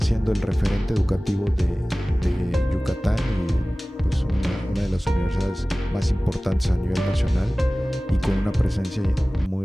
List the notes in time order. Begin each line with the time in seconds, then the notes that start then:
0.00 G1 A#3 F4 G4 A4, kick, closed hi-hat
0.35 closed hi-hat
0.52 F1, kick, closed hi-hat
0.64 A#3 F4 G4 A4, snare, closed hi-hat
0.96 G1, kick, closed hi-hat
1.27 closed hi-hat
1.47 kick
1.59 A#1 A#3 F4 G4 A4, kick, closed hi-hat
1.90 G1, snare, closed hi-hat
2.09 kick
2.22 A#1, kick, snare, closed hi-hat
2.52 C2 C4 D4 D#4 A#4 C5, kick, closed hi-hat
2.88 closed hi-hat
3.04 G1, kick
3.16 C4 D4 D#4 A#4, snare, closed hi-hat
3.49 A#1, kick, closed hi-hat
3.79 closed hi-hat
3.99 kick
4.12 C2, kick, closed hi-hat
4.30 kick, snare
4.43 A#1, snare, closed hi-hat
4.76 F1, open hi-hat
5.05 G1 A#3 F4 G4 A#4, kick, closed hi-hat
5.41 closed hi-hat
5.58 F1
5.69 A#3 F4 G4 A#4, snare, closed hi-hat
6.02 G1, kick, closed hi-hat
6.32 closed hi-hat
6.52 kick
6.64 A#1 A#3 F4 G4 A#4, kick, closed hi-hat
6.95 G1 D5, snare, closed hi-hat
7.14 kick
7.27 A#1, kick, open hi-hat
7.56 C2 C4 D4 D#4 A#4 C5, kick, closed hi-hat
7.93 closed hi-hat
8.09 G1, kick
8.21 C4 D4 D#4 A#4, snare, closed hi-hat
8.54 A#1, kick, closed hi-hat
8.85 closed hi-hat
9.05 kick
9.17 C2, kick, closed hi-hat
9.35 kick, snare